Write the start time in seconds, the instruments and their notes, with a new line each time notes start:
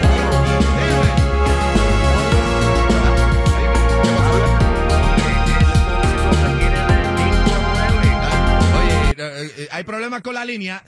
Already playing: analog synth pad F5
0.03 analog synth bass C#2, grand piano F3 G#3 C#4 G#4, analog synth pad G#4 C#5 C#6, kick, closed hi-hat
0.17 analog synth bass C#2, closed hi-hat
0.31 analog synth bass C#2, closed hi-hat
0.46 analog synth bass C#2, closed hi-hat
0.60 analog synth bass C#2, snare, closed hi-hat
0.74 analog synth bass C#2
0.89 analog synth bass C#2, closed hi-hat
1.03 analog synth bass C#2, kick, closed hi-hat
1.17 analog synth bass C#2, kick, closed hi-hat
1.32 analog synth bass C#2
1.46 analog synth bass C#2, grand piano F3 G#3 C#4 G#4, kick, closed hi-hat
1.60 analog synth bass C#2, closed hi-hat
1.74 analog synth bass G#1, snare, closed hi-hat
1.89 analog synth bass G#1, closed hi-hat
2.03 analog synth bass C#2, closed hi-hat
2.17 analog synth bass C#2, closed hi-hat
2.32 analog synth bass A#1, grand piano A#2 F3 A#3 C#4 A#4, analog synth pad A#4, kick, closed hi-hat
2.46 analog synth bass A#1, closed hi-hat
2.60 analog synth bass A#1, closed hi-hat
2.75 analog synth bass A#1, closed hi-hat
2.89 analog synth bass A#1, snare, closed hi-hat
3.03 analog synth bass A#1
3.17 analog synth bass A#1, closed hi-hat
3.31 analog synth bass A#1, kick, closed hi-hat
3.46 analog synth bass A#1, kick, closed hi-hat
3.60 analog synth bass A#1
3.74 analog synth bass A#1, grand piano A#2 F3 A#3 C#4 A#4, closed hi-hat
3.89 analog synth bass A#1, closed hi-hat
4.03 analog synth bass A#2, snare, closed hi-hat
4.17 analog synth bass G#1, closed hi-hat
4.32 analog synth bass A#1, closed hi-hat
4.46 analog synth bass A#1, closed hi-hat
4.60 analog synth bass D#1, grand piano F3 A#3 D#4 G4, analog synth pad F5 G5 D#6, kick, closed hi-hat
4.75 analog synth bass D#1, closed hi-hat
4.89 analog synth bass D#1, closed hi-hat
5.03 analog synth bass D#1, closed hi-hat
5.17 analog synth bass D#1, snare, closed hi-hat
5.31 analog synth bass D#1, closed hi-hat
5.46 analog synth bass D#1, closed hi-hat
5.60 analog synth bass D#1, kick, closed hi-hat
5.74 analog synth bass D#1, kick, closed hi-hat
5.89 analog synth bass D#1
6.03 analog synth bass D#1, grand piano F3 A#3 D#4 G4, kick, closed hi-hat
6.17 analog synth bass D#1, closed hi-hat
6.31 analog synth bass D#2, snare, closed hi-hat
6.45 analog synth bass C#2, closed hi-hat
6.60 analog synth bass D#1, closed hi-hat
6.74 analog synth bass D#1, closed hi-hat
6.89 analog synth bass F1, grand piano F3 G#3 C4 G4, analog synth pad G#3 C6, kick, closed hi-hat
7.03 analog synth bass F1, closed hi-hat
7.17 analog synth bass F1, closed hi-hat
7.32 analog synth bass F1, closed hi-hat
7.46 analog synth bass F1, snare, closed hi-hat
7.60 analog synth bass F1
7.74 analog synth bass F1, closed hi-hat
7.88 analog synth bass F1, kick, closed hi-hat
8.03 analog synth bass F1, kick, closed hi-hat
8.18 analog synth bass F1
8.31 analog synth bass F1, grand piano F3 G#3 C4 G4, closed hi-hat
8.46 analog synth bass F1, closed hi-hat
8.60 analog synth bass F2, snare, closed hi-hat
8.75 analog synth bass D#1, closed hi-hat
8.89 analog synth bass F1, closed hi-hat
9.03 analog synth bass F1, closed hi-hat